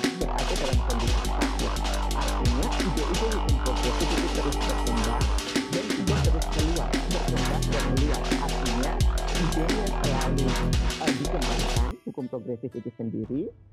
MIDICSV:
0, 0, Header, 1, 5, 480
1, 0, Start_track
1, 0, Key_signature, 1, "minor"
1, 0, Tempo, 344828
1, 1016, Time_signature, 4, 2, 24, 8
1, 16577, End_track
2, 0, Start_track
2, 0, Title_t, "Synth drone"
2, 0, Program_c, 0, 95
2, 0, Note_on_c, 0, 52, 82
2, 0, Note_on_c, 0, 59, 76
2, 0, Note_on_c, 0, 66, 92
2, 960, Note_off_c, 0, 59, 0
2, 961, Note_off_c, 0, 52, 0
2, 961, Note_off_c, 0, 66, 0
2, 1015, Note_on_c, 0, 62, 75
2, 1016, Note_on_c, 0, 55, 85
2, 1016, Note_on_c, 0, 69, 91
2, 8640, Note_off_c, 0, 62, 0
2, 8640, Note_off_c, 0, 69, 0
2, 8641, Note_off_c, 0, 55, 0
2, 8695, Note_on_c, 0, 52, 84
2, 8696, Note_on_c, 0, 59, 75
2, 8697, Note_on_c, 0, 66, 89
2, 16320, Note_off_c, 0, 52, 0
2, 16321, Note_off_c, 0, 59, 0
2, 16321, Note_off_c, 0, 66, 0
2, 16377, Note_on_c, 0, 62, 76
2, 16377, Note_on_c, 0, 69, 89
2, 16378, Note_on_c, 0, 55, 84
2, 16577, Note_off_c, 0, 55, 0
2, 16577, Note_off_c, 0, 62, 0
2, 16577, Note_off_c, 0, 69, 0
2, 16577, End_track
3, 0, Start_track
3, 0, Title_t, "Wobble bass"
3, 0, Program_c, 1, 39
3, 295, Note_on_c, 1, 28, 99
3, 996, Note_off_c, 1, 28, 0
3, 1015, Note_on_c, 1, 31, 99
3, 1716, Note_off_c, 1, 31, 0
3, 1735, Note_on_c, 1, 31, 96
3, 2436, Note_off_c, 1, 31, 0
3, 2455, Note_on_c, 1, 31, 95
3, 3637, Note_off_c, 1, 31, 0
3, 3655, Note_on_c, 1, 31, 92
3, 4356, Note_off_c, 1, 31, 0
3, 4375, Note_on_c, 1, 31, 97
3, 4836, Note_off_c, 1, 31, 0
3, 4857, Note_on_c, 1, 31, 100
3, 5557, Note_off_c, 1, 31, 0
3, 5576, Note_on_c, 1, 31, 95
3, 6277, Note_off_c, 1, 31, 0
3, 6298, Note_on_c, 1, 31, 98
3, 7478, Note_off_c, 1, 31, 0
3, 8455, Note_on_c, 1, 38, 94
3, 8676, Note_off_c, 1, 38, 0
3, 8695, Note_on_c, 1, 28, 98
3, 9396, Note_off_c, 1, 28, 0
3, 9414, Note_on_c, 1, 28, 97
3, 10116, Note_off_c, 1, 28, 0
3, 11334, Note_on_c, 1, 28, 96
3, 12036, Note_off_c, 1, 28, 0
3, 12055, Note_on_c, 1, 28, 97
3, 12516, Note_off_c, 1, 28, 0
3, 12535, Note_on_c, 1, 28, 99
3, 13236, Note_off_c, 1, 28, 0
3, 13254, Note_on_c, 1, 28, 99
3, 13956, Note_off_c, 1, 28, 0
3, 15655, Note_on_c, 1, 28, 100
3, 16357, Note_off_c, 1, 28, 0
3, 16376, Note_on_c, 1, 31, 95
3, 16577, Note_off_c, 1, 31, 0
3, 16577, End_track
4, 0, Start_track
4, 0, Title_t, "Wobble bass"
4, 0, Program_c, 2, 39
4, 10135, Note_on_c, 2, 28, 98
4, 11316, Note_off_c, 2, 28, 0
4, 13976, Note_on_c, 2, 28, 99
4, 15157, Note_off_c, 2, 28, 0
4, 16577, End_track
5, 0, Start_track
5, 0, Title_t, "Drums"
5, 52, Note_on_c, 9, 42, 85
5, 55, Note_off_c, 9, 42, 0
5, 55, Note_on_c, 9, 38, 124
5, 55, Note_on_c, 9, 42, 73
5, 194, Note_off_c, 9, 38, 0
5, 194, Note_off_c, 9, 42, 0
5, 295, Note_on_c, 9, 42, 82
5, 435, Note_off_c, 9, 42, 0
5, 534, Note_on_c, 9, 42, 74
5, 536, Note_off_c, 9, 42, 0
5, 536, Note_on_c, 9, 42, 75
5, 537, Note_on_c, 9, 38, 99
5, 651, Note_off_c, 9, 42, 0
5, 651, Note_on_c, 9, 42, 75
5, 661, Note_off_c, 9, 38, 0
5, 661, Note_on_c, 9, 38, 105
5, 776, Note_off_c, 9, 42, 0
5, 776, Note_on_c, 9, 42, 85
5, 778, Note_off_c, 9, 38, 0
5, 778, Note_on_c, 9, 38, 103
5, 779, Note_off_c, 9, 42, 0
5, 779, Note_on_c, 9, 42, 75
5, 893, Note_off_c, 9, 38, 0
5, 893, Note_on_c, 9, 38, 97
5, 899, Note_off_c, 9, 42, 0
5, 899, Note_on_c, 9, 42, 86
5, 1015, Note_on_c, 9, 36, 115
5, 1016, Note_off_c, 9, 42, 0
5, 1016, Note_on_c, 9, 42, 75
5, 1023, Note_off_c, 9, 42, 0
5, 1023, Note_on_c, 9, 42, 87
5, 1032, Note_off_c, 9, 38, 0
5, 1155, Note_off_c, 9, 36, 0
5, 1162, Note_off_c, 9, 42, 0
5, 1255, Note_on_c, 9, 42, 65
5, 1371, Note_on_c, 9, 38, 45
5, 1394, Note_off_c, 9, 42, 0
5, 1495, Note_on_c, 9, 36, 59
5, 1496, Note_on_c, 9, 42, 72
5, 1497, Note_off_c, 9, 42, 0
5, 1497, Note_on_c, 9, 42, 84
5, 1503, Note_off_c, 9, 38, 0
5, 1503, Note_on_c, 9, 38, 106
5, 1619, Note_off_c, 9, 38, 0
5, 1619, Note_on_c, 9, 38, 42
5, 1635, Note_off_c, 9, 36, 0
5, 1636, Note_off_c, 9, 42, 0
5, 1736, Note_on_c, 9, 42, 85
5, 1740, Note_off_c, 9, 42, 0
5, 1740, Note_on_c, 9, 42, 68
5, 1758, Note_off_c, 9, 38, 0
5, 1880, Note_off_c, 9, 42, 0
5, 1976, Note_on_c, 9, 38, 110
5, 1976, Note_on_c, 9, 42, 73
5, 1983, Note_off_c, 9, 42, 0
5, 1983, Note_on_c, 9, 42, 79
5, 2115, Note_off_c, 9, 38, 0
5, 2122, Note_off_c, 9, 42, 0
5, 2215, Note_on_c, 9, 42, 84
5, 2216, Note_on_c, 9, 38, 97
5, 2225, Note_off_c, 9, 42, 0
5, 2225, Note_on_c, 9, 42, 69
5, 2355, Note_off_c, 9, 38, 0
5, 2364, Note_off_c, 9, 42, 0
5, 2455, Note_on_c, 9, 42, 76
5, 2457, Note_off_c, 9, 42, 0
5, 2457, Note_on_c, 9, 42, 66
5, 2567, Note_on_c, 9, 38, 103
5, 2572, Note_off_c, 9, 42, 0
5, 2572, Note_on_c, 9, 42, 72
5, 2696, Note_off_c, 9, 42, 0
5, 2696, Note_on_c, 9, 42, 86
5, 2706, Note_off_c, 9, 38, 0
5, 2815, Note_off_c, 9, 42, 0
5, 2815, Note_on_c, 9, 42, 54
5, 2936, Note_off_c, 9, 42, 0
5, 2936, Note_on_c, 9, 42, 81
5, 2937, Note_off_c, 9, 42, 0
5, 2937, Note_on_c, 9, 42, 96
5, 3062, Note_on_c, 9, 38, 53
5, 3076, Note_off_c, 9, 42, 0
5, 3170, Note_on_c, 9, 42, 64
5, 3176, Note_off_c, 9, 42, 0
5, 3176, Note_on_c, 9, 42, 91
5, 3201, Note_off_c, 9, 38, 0
5, 3315, Note_off_c, 9, 42, 0
5, 3414, Note_on_c, 9, 42, 79
5, 3416, Note_off_c, 9, 42, 0
5, 3416, Note_on_c, 9, 36, 103
5, 3416, Note_on_c, 9, 42, 73
5, 3423, Note_on_c, 9, 38, 106
5, 3555, Note_off_c, 9, 36, 0
5, 3555, Note_off_c, 9, 42, 0
5, 3562, Note_off_c, 9, 38, 0
5, 3657, Note_on_c, 9, 42, 89
5, 3668, Note_off_c, 9, 42, 0
5, 3668, Note_on_c, 9, 42, 66
5, 3771, Note_on_c, 9, 38, 49
5, 3807, Note_off_c, 9, 42, 0
5, 3896, Note_off_c, 9, 38, 0
5, 3896, Note_on_c, 9, 38, 108
5, 3896, Note_on_c, 9, 42, 76
5, 3905, Note_off_c, 9, 42, 0
5, 3905, Note_on_c, 9, 42, 87
5, 4036, Note_off_c, 9, 38, 0
5, 4044, Note_off_c, 9, 42, 0
5, 4133, Note_on_c, 9, 38, 62
5, 4136, Note_on_c, 9, 42, 91
5, 4143, Note_off_c, 9, 42, 0
5, 4143, Note_on_c, 9, 42, 65
5, 4272, Note_off_c, 9, 38, 0
5, 4282, Note_off_c, 9, 42, 0
5, 4370, Note_on_c, 9, 42, 95
5, 4377, Note_off_c, 9, 42, 0
5, 4377, Note_on_c, 9, 42, 78
5, 4381, Note_on_c, 9, 38, 116
5, 4516, Note_off_c, 9, 42, 0
5, 4521, Note_off_c, 9, 38, 0
5, 4617, Note_on_c, 9, 42, 86
5, 4756, Note_off_c, 9, 42, 0
5, 4856, Note_on_c, 9, 36, 108
5, 4856, Note_on_c, 9, 42, 83
5, 4859, Note_off_c, 9, 42, 0
5, 4859, Note_on_c, 9, 42, 92
5, 4995, Note_off_c, 9, 36, 0
5, 4998, Note_off_c, 9, 42, 0
5, 5096, Note_on_c, 9, 42, 92
5, 5100, Note_off_c, 9, 42, 0
5, 5100, Note_on_c, 9, 42, 62
5, 5224, Note_on_c, 9, 38, 47
5, 5239, Note_off_c, 9, 42, 0
5, 5335, Note_on_c, 9, 42, 76
5, 5338, Note_off_c, 9, 38, 0
5, 5338, Note_on_c, 9, 38, 109
5, 5342, Note_off_c, 9, 42, 0
5, 5342, Note_on_c, 9, 42, 90
5, 5459, Note_off_c, 9, 38, 0
5, 5459, Note_on_c, 9, 38, 40
5, 5482, Note_off_c, 9, 42, 0
5, 5553, Note_on_c, 9, 42, 81
5, 5575, Note_off_c, 9, 42, 0
5, 5575, Note_on_c, 9, 42, 95
5, 5576, Note_off_c, 9, 38, 0
5, 5576, Note_on_c, 9, 38, 107
5, 5693, Note_off_c, 9, 42, 0
5, 5693, Note_on_c, 9, 42, 76
5, 5697, Note_off_c, 9, 38, 0
5, 5697, Note_on_c, 9, 38, 98
5, 5815, Note_off_c, 9, 38, 0
5, 5815, Note_off_c, 9, 42, 0
5, 5815, Note_on_c, 9, 38, 111
5, 5815, Note_on_c, 9, 42, 81
5, 5816, Note_off_c, 9, 42, 0
5, 5816, Note_on_c, 9, 42, 79
5, 5819, Note_off_c, 9, 38, 0
5, 5819, Note_on_c, 9, 38, 98
5, 5937, Note_off_c, 9, 38, 0
5, 5937, Note_on_c, 9, 38, 106
5, 5944, Note_off_c, 9, 42, 0
5, 5944, Note_on_c, 9, 42, 74
5, 6053, Note_off_c, 9, 38, 0
5, 6053, Note_on_c, 9, 38, 108
5, 6055, Note_off_c, 9, 42, 0
5, 6055, Note_on_c, 9, 42, 89
5, 6059, Note_off_c, 9, 42, 0
5, 6059, Note_on_c, 9, 42, 73
5, 6192, Note_off_c, 9, 38, 0
5, 6199, Note_off_c, 9, 42, 0
5, 6296, Note_on_c, 9, 42, 79
5, 6298, Note_off_c, 9, 42, 0
5, 6298, Note_on_c, 9, 42, 62
5, 6415, Note_on_c, 9, 38, 108
5, 6420, Note_off_c, 9, 42, 0
5, 6420, Note_on_c, 9, 42, 77
5, 6535, Note_off_c, 9, 42, 0
5, 6535, Note_on_c, 9, 42, 92
5, 6555, Note_off_c, 9, 38, 0
5, 6655, Note_off_c, 9, 42, 0
5, 6655, Note_on_c, 9, 42, 61
5, 6775, Note_off_c, 9, 42, 0
5, 6775, Note_on_c, 9, 42, 82
5, 6783, Note_off_c, 9, 42, 0
5, 6783, Note_on_c, 9, 42, 81
5, 6901, Note_on_c, 9, 38, 51
5, 6922, Note_off_c, 9, 42, 0
5, 7014, Note_on_c, 9, 42, 70
5, 7015, Note_off_c, 9, 42, 0
5, 7015, Note_on_c, 9, 42, 95
5, 7041, Note_off_c, 9, 38, 0
5, 7154, Note_off_c, 9, 42, 0
5, 7254, Note_on_c, 9, 38, 120
5, 7255, Note_on_c, 9, 36, 99
5, 7255, Note_on_c, 9, 42, 80
5, 7258, Note_off_c, 9, 42, 0
5, 7258, Note_on_c, 9, 42, 91
5, 7393, Note_off_c, 9, 38, 0
5, 7394, Note_off_c, 9, 36, 0
5, 7397, Note_off_c, 9, 42, 0
5, 7492, Note_on_c, 9, 42, 78
5, 7495, Note_off_c, 9, 42, 0
5, 7495, Note_on_c, 9, 42, 96
5, 7497, Note_on_c, 9, 38, 96
5, 7606, Note_off_c, 9, 42, 0
5, 7606, Note_on_c, 9, 42, 82
5, 7614, Note_off_c, 9, 38, 0
5, 7614, Note_on_c, 9, 38, 104
5, 7734, Note_off_c, 9, 38, 0
5, 7734, Note_off_c, 9, 42, 0
5, 7734, Note_on_c, 9, 38, 109
5, 7734, Note_on_c, 9, 42, 82
5, 7737, Note_off_c, 9, 42, 0
5, 7737, Note_on_c, 9, 42, 61
5, 7874, Note_off_c, 9, 38, 0
5, 7876, Note_off_c, 9, 42, 0
5, 7968, Note_on_c, 9, 42, 88
5, 7974, Note_off_c, 9, 42, 0
5, 7974, Note_on_c, 9, 38, 59
5, 7974, Note_on_c, 9, 42, 95
5, 7979, Note_off_c, 9, 38, 0
5, 7979, Note_on_c, 9, 38, 94
5, 8093, Note_off_c, 9, 38, 0
5, 8093, Note_on_c, 9, 38, 35
5, 8114, Note_off_c, 9, 42, 0
5, 8215, Note_off_c, 9, 38, 0
5, 8215, Note_on_c, 9, 38, 78
5, 8215, Note_on_c, 9, 42, 82
5, 8219, Note_off_c, 9, 42, 0
5, 8219, Note_on_c, 9, 42, 54
5, 8334, Note_on_c, 9, 47, 71
5, 8354, Note_off_c, 9, 38, 0
5, 8358, Note_off_c, 9, 42, 0
5, 8454, Note_on_c, 9, 42, 93
5, 8454, Note_on_c, 9, 45, 90
5, 8455, Note_off_c, 9, 42, 0
5, 8455, Note_on_c, 9, 42, 84
5, 8456, Note_on_c, 9, 38, 106
5, 8473, Note_off_c, 9, 47, 0
5, 8574, Note_off_c, 9, 42, 0
5, 8574, Note_on_c, 9, 42, 85
5, 8575, Note_off_c, 9, 38, 0
5, 8575, Note_off_c, 9, 45, 0
5, 8575, Note_on_c, 9, 38, 104
5, 8575, Note_on_c, 9, 45, 83
5, 8690, Note_off_c, 9, 42, 0
5, 8690, Note_on_c, 9, 42, 86
5, 8694, Note_off_c, 9, 42, 0
5, 8694, Note_on_c, 9, 42, 81
5, 8695, Note_on_c, 9, 36, 111
5, 8714, Note_off_c, 9, 38, 0
5, 8714, Note_off_c, 9, 45, 0
5, 8833, Note_off_c, 9, 42, 0
5, 8834, Note_off_c, 9, 36, 0
5, 8933, Note_on_c, 9, 42, 64
5, 8934, Note_off_c, 9, 42, 0
5, 8934, Note_on_c, 9, 42, 96
5, 9064, Note_on_c, 9, 38, 46
5, 9073, Note_off_c, 9, 42, 0
5, 9171, Note_off_c, 9, 38, 0
5, 9171, Note_on_c, 9, 38, 105
5, 9174, Note_on_c, 9, 42, 79
5, 9175, Note_on_c, 9, 36, 61
5, 9177, Note_off_c, 9, 42, 0
5, 9177, Note_on_c, 9, 42, 82
5, 9286, Note_off_c, 9, 38, 0
5, 9286, Note_on_c, 9, 38, 41
5, 9314, Note_off_c, 9, 36, 0
5, 9316, Note_off_c, 9, 42, 0
5, 9414, Note_on_c, 9, 42, 66
5, 9415, Note_off_c, 9, 42, 0
5, 9415, Note_on_c, 9, 42, 93
5, 9425, Note_off_c, 9, 38, 0
5, 9554, Note_off_c, 9, 42, 0
5, 9655, Note_on_c, 9, 38, 116
5, 9655, Note_on_c, 9, 42, 89
5, 9794, Note_off_c, 9, 38, 0
5, 9795, Note_off_c, 9, 42, 0
5, 9892, Note_on_c, 9, 42, 81
5, 9894, Note_off_c, 9, 42, 0
5, 9894, Note_on_c, 9, 42, 95
5, 9902, Note_on_c, 9, 38, 103
5, 10033, Note_off_c, 9, 42, 0
5, 10042, Note_off_c, 9, 38, 0
5, 10135, Note_on_c, 9, 42, 78
5, 10137, Note_off_c, 9, 42, 0
5, 10137, Note_on_c, 9, 42, 60
5, 10251, Note_off_c, 9, 42, 0
5, 10251, Note_on_c, 9, 42, 87
5, 10254, Note_on_c, 9, 38, 108
5, 10375, Note_off_c, 9, 42, 0
5, 10375, Note_on_c, 9, 42, 92
5, 10394, Note_off_c, 9, 38, 0
5, 10490, Note_off_c, 9, 42, 0
5, 10490, Note_on_c, 9, 42, 59
5, 10609, Note_off_c, 9, 42, 0
5, 10609, Note_on_c, 9, 42, 83
5, 10615, Note_off_c, 9, 42, 0
5, 10615, Note_on_c, 9, 42, 80
5, 10735, Note_on_c, 9, 38, 54
5, 10754, Note_off_c, 9, 42, 0
5, 10855, Note_on_c, 9, 42, 94
5, 10858, Note_off_c, 9, 42, 0
5, 10858, Note_on_c, 9, 42, 67
5, 10874, Note_off_c, 9, 38, 0
5, 10997, Note_off_c, 9, 42, 0
5, 11094, Note_on_c, 9, 42, 79
5, 11095, Note_off_c, 9, 42, 0
5, 11095, Note_on_c, 9, 36, 108
5, 11095, Note_on_c, 9, 42, 76
5, 11100, Note_on_c, 9, 38, 121
5, 11234, Note_off_c, 9, 42, 0
5, 11235, Note_off_c, 9, 36, 0
5, 11240, Note_off_c, 9, 38, 0
5, 11333, Note_on_c, 9, 42, 70
5, 11335, Note_off_c, 9, 42, 0
5, 11335, Note_on_c, 9, 42, 91
5, 11461, Note_on_c, 9, 38, 44
5, 11474, Note_off_c, 9, 42, 0
5, 11575, Note_off_c, 9, 38, 0
5, 11575, Note_on_c, 9, 38, 120
5, 11575, Note_on_c, 9, 42, 79
5, 11579, Note_off_c, 9, 42, 0
5, 11579, Note_on_c, 9, 42, 82
5, 11715, Note_off_c, 9, 38, 0
5, 11718, Note_off_c, 9, 42, 0
5, 11808, Note_on_c, 9, 38, 59
5, 11814, Note_on_c, 9, 42, 90
5, 11820, Note_off_c, 9, 42, 0
5, 11820, Note_on_c, 9, 42, 72
5, 11948, Note_off_c, 9, 38, 0
5, 11959, Note_off_c, 9, 42, 0
5, 12046, Note_on_c, 9, 42, 89
5, 12055, Note_off_c, 9, 42, 0
5, 12055, Note_on_c, 9, 42, 81
5, 12056, Note_on_c, 9, 38, 113
5, 12194, Note_off_c, 9, 42, 0
5, 12195, Note_off_c, 9, 38, 0
5, 12290, Note_on_c, 9, 42, 72
5, 12295, Note_off_c, 9, 42, 0
5, 12295, Note_on_c, 9, 42, 88
5, 12434, Note_off_c, 9, 42, 0
5, 12535, Note_on_c, 9, 36, 119
5, 12535, Note_on_c, 9, 42, 78
5, 12674, Note_off_c, 9, 36, 0
5, 12674, Note_off_c, 9, 42, 0
5, 12774, Note_on_c, 9, 42, 87
5, 12780, Note_off_c, 9, 42, 0
5, 12780, Note_on_c, 9, 42, 64
5, 12902, Note_on_c, 9, 38, 45
5, 12919, Note_off_c, 9, 42, 0
5, 13015, Note_on_c, 9, 42, 71
5, 13019, Note_off_c, 9, 38, 0
5, 13019, Note_off_c, 9, 42, 0
5, 13019, Note_on_c, 9, 38, 122
5, 13019, Note_on_c, 9, 42, 82
5, 13135, Note_off_c, 9, 38, 0
5, 13135, Note_on_c, 9, 38, 37
5, 13158, Note_off_c, 9, 42, 0
5, 13255, Note_on_c, 9, 42, 92
5, 13256, Note_off_c, 9, 42, 0
5, 13256, Note_on_c, 9, 42, 64
5, 13275, Note_off_c, 9, 38, 0
5, 13396, Note_off_c, 9, 42, 0
5, 13495, Note_on_c, 9, 38, 120
5, 13495, Note_on_c, 9, 42, 78
5, 13501, Note_off_c, 9, 42, 0
5, 13501, Note_on_c, 9, 42, 88
5, 13634, Note_off_c, 9, 38, 0
5, 13640, Note_off_c, 9, 42, 0
5, 13730, Note_on_c, 9, 42, 70
5, 13736, Note_off_c, 9, 42, 0
5, 13736, Note_on_c, 9, 42, 86
5, 13875, Note_off_c, 9, 42, 0
5, 13972, Note_on_c, 9, 42, 75
5, 13975, Note_off_c, 9, 42, 0
5, 13975, Note_on_c, 9, 42, 81
5, 13982, Note_on_c, 9, 38, 104
5, 14114, Note_off_c, 9, 42, 0
5, 14121, Note_off_c, 9, 38, 0
5, 14216, Note_on_c, 9, 42, 90
5, 14220, Note_off_c, 9, 42, 0
5, 14220, Note_on_c, 9, 42, 69
5, 14359, Note_off_c, 9, 42, 0
5, 14455, Note_on_c, 9, 42, 76
5, 14576, Note_on_c, 9, 38, 49
5, 14594, Note_off_c, 9, 42, 0
5, 14694, Note_on_c, 9, 42, 75
5, 14695, Note_off_c, 9, 42, 0
5, 14695, Note_on_c, 9, 42, 82
5, 14715, Note_off_c, 9, 38, 0
5, 14834, Note_off_c, 9, 42, 0
5, 14936, Note_on_c, 9, 36, 109
5, 14936, Note_on_c, 9, 42, 74
5, 14939, Note_off_c, 9, 42, 0
5, 14939, Note_on_c, 9, 38, 124
5, 14939, Note_on_c, 9, 42, 91
5, 15076, Note_off_c, 9, 36, 0
5, 15079, Note_off_c, 9, 38, 0
5, 15079, Note_off_c, 9, 42, 0
5, 15173, Note_on_c, 9, 42, 82
5, 15176, Note_on_c, 9, 38, 97
5, 15177, Note_off_c, 9, 42, 0
5, 15177, Note_on_c, 9, 42, 84
5, 15302, Note_off_c, 9, 38, 0
5, 15302, Note_on_c, 9, 38, 37
5, 15316, Note_off_c, 9, 42, 0
5, 15417, Note_off_c, 9, 38, 0
5, 15417, Note_on_c, 9, 38, 119
5, 15417, Note_on_c, 9, 42, 75
5, 15419, Note_off_c, 9, 42, 0
5, 15419, Note_on_c, 9, 42, 86
5, 15556, Note_off_c, 9, 38, 0
5, 15559, Note_off_c, 9, 42, 0
5, 15657, Note_on_c, 9, 42, 81
5, 15797, Note_off_c, 9, 42, 0
5, 15897, Note_on_c, 9, 42, 76
5, 15907, Note_on_c, 9, 38, 99
5, 16009, Note_off_c, 9, 42, 0
5, 16009, Note_on_c, 9, 42, 76
5, 16017, Note_off_c, 9, 38, 0
5, 16017, Note_on_c, 9, 38, 99
5, 16133, Note_off_c, 9, 38, 0
5, 16133, Note_on_c, 9, 38, 113
5, 16137, Note_off_c, 9, 42, 0
5, 16137, Note_on_c, 9, 42, 85
5, 16140, Note_off_c, 9, 42, 0
5, 16140, Note_on_c, 9, 42, 83
5, 16262, Note_off_c, 9, 42, 0
5, 16262, Note_on_c, 9, 42, 78
5, 16264, Note_off_c, 9, 38, 0
5, 16264, Note_on_c, 9, 38, 104
5, 16377, Note_off_c, 9, 42, 0
5, 16377, Note_on_c, 9, 36, 116
5, 16377, Note_on_c, 9, 42, 78
5, 16383, Note_off_c, 9, 42, 0
5, 16383, Note_on_c, 9, 42, 88
5, 16403, Note_off_c, 9, 38, 0
5, 16516, Note_off_c, 9, 36, 0
5, 16522, Note_off_c, 9, 42, 0
5, 16577, End_track
0, 0, End_of_file